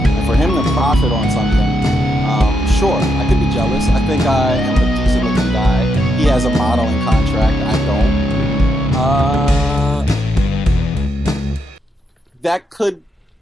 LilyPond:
<<
  \new Staff \with { instrumentName = "Lead electric guitar" } { \time 4/4 \key cis \minor \tempo 4 = 102 gis''8. cis'''8. b''8 fis''2 | gis''2.~ gis''8 dis''8~ | dis''8. cis''16 b'4 cis''8 dis''4 cis''8~ | cis''2. r4 |
r1 | }
  \new Staff \with { instrumentName = "Distorted electric guitar" } { \clef bass \time 4/4 \key cis \minor <cis, gis, cis>1 | <cis, gis, cis>1 | <b, fis b>1 | <cis, gis, cis>1 |
r1 | }
  \new Staff \with { instrumentName = "Distorted electric guitar" } { \clef bass \time 4/4 \key cis \minor <cis, gis, cis>1 | <cis, gis, cis>1 | <b, fis b>1 | <cis, gis, cis>1 |
cis,8 cis,8 a,8 g,8 e,8 cis,8 cis,8 r8 | }
  \new Staff \with { instrumentName = "Tine electric piano" } { \clef bass \time 4/4 \key cis \minor cis,4 cis,8 cis,8 gis,,8 a,,8 e,,4 | cis,4 cis,8 cis,8 gis,,8 a,,8 e,,4 | b,,4 b,,8 b,,8 fis,,8 gis,,8 dis,4 | cis,4 cis,8 cis,8 gis,,8 a,,8 e,,4 |
cis,8 cis,8 a,,8 g,,8 e,,8 cis,8 cis,8 r8 | }
  \new DrumStaff \with { instrumentName = "Drums" } \drummode { \time 4/4 <cymc bd>8 bd8 <cymc sn>8 bd8 cymc8 bd8 <cymc sn>4 | <cymc bd>8 bd8 <cymc sn>8 bd8 cymc8 bd8 <cymc sn>4 | <cymc bd>8 bd8 <cymc sn>8 bd8 cymc8 bd8 <cymc sn>4 | <cymc bd>8 bd8 <cymc sn>8 bd8 cymc8 bd8 sn8 toml16 tomfh16 |
<cymc bd>8 cymc8 <cymc sn>8 <cymc bd>8 <cymc bd>8 cymc8 <cymc sn>8 cymc8 | }
>>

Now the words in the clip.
and for him to profit on something um, sure i could be jealous i think i am a decent looking guy he has a modeling contract i don't Mm-hmm. uh, that could